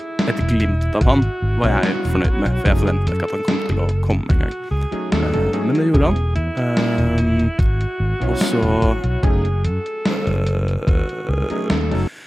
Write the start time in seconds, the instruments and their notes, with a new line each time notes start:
Already playing: alto saxophone E4
0.00 closed hi-hat
0.19 snare, closed hi-hat
0.40 fretless electric bass E1, closed hi-hat
0.60 closed hi-hat
0.81 closed hi-hat
1.01 fretless electric bass G#1, alto saxophone F#4, kick, closed hi-hat
1.22 closed hi-hat
1.42 fretless electric bass G#1
1.62 fretless electric bass B1, electric grand piano F#3 B3 C#4 E4 C#5, closed hi-hat
1.83 snare, closed hi-hat
2.05 fretless electric bass E1, closed hi-hat
2.24 kick, closed hi-hat
2.46 fretless electric bass B1, closed hi-hat
2.65 fretless electric bass F#1, electric grand piano F#3 A3 C#4 D#4 G#4, alto saxophone G#4, kick, closed hi-hat
2.87 closed hi-hat
3.07 fretless electric bass F#2, alto saxophone A4, closed hi-hat
3.28 closed hi-hat
3.48 snare, closed hi-hat
3.69 fretless electric bass F#1, closed hi-hat
3.89 closed hi-hat
4.10 closed hi-hat
4.30 fretless electric bass D#2, alto saxophone F#4, kick, closed hi-hat
4.51 closed hi-hat
4.71 fretless electric bass C#2, alto saxophone G#4
4.91 electric grand piano F#3 A3 C#4 D#4 G#4, muted fretless electric bass stroke, closed hi-hat
5.12 fretless electric bass D#2, alto saxophone A4, snare, closed hi-hat
5.33 fretless electric bass F#1, electric grand piano F#3 A3 C#4 D#4 A4, closed hi-hat
5.53 electric grand piano F#3 A3 C#4 D#4 G#4, closed hi-hat
5.75 closed hi-hat
5.93 fretless electric bass E1, electric grand piano F#3 B3 C#4 E4 G#4, alto saxophone G#4, kick, closed hi-hat
6.16 closed hi-hat
6.35 fretless electric bass E2, alto saxophone E4, closed hi-hat
6.57 closed hi-hat
6.77 snare, closed hi-hat
6.98 fretless electric bass E1, closed hi-hat
7.18 closed hi-hat
7.39 closed hi-hat
7.59 fretless electric bass G#1, alto saxophone F#4, kick, closed hi-hat
7.81 closed hi-hat
8.00 fretless electric bass G#1
8.20 fretless electric bass B1, electric grand piano F#3 B3 C#4 E4 C#5, closed hi-hat
8.41 snare, closed hi-hat
8.62 fretless electric bass E1, closed hi-hat
8.82 kick, closed hi-hat
9.04 fretless electric bass B1, closed hi-hat
9.23 fretless electric bass F#1, electric grand piano F#3 A3 C#4 D#4 G#4, alto saxophone G#4, kick, closed hi-hat
9.45 closed hi-hat
9.64 fretless electric bass F#2, alto saxophone A4, closed hi-hat
9.86 closed hi-hat
10.05 snare, closed hi-hat
10.27 fretless electric bass F#1, closed hi-hat
10.47 closed hi-hat
10.68 closed hi-hat
10.87 fretless electric bass D#2, alto saxophone F#4, kick, closed hi-hat
11.09 closed hi-hat
11.29 fretless electric bass C#2, alto saxophone G#4
11.50 electric grand piano F#3 A3 C#4 D#4 G#4, muted fretless electric bass stroke, closed hi-hat
11.70 fretless electric bass D#2, alto saxophone A4, snare, closed hi-hat
11.90 fretless electric bass F#1, electric grand piano F#3 A3 C#4 D#4 A4, closed hi-hat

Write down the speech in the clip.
et glimt av han, var jeg fornøyd med. For jeg forventa ikke at han kom til å komme engang. Uh, men det gjorde han. Um, og så uh,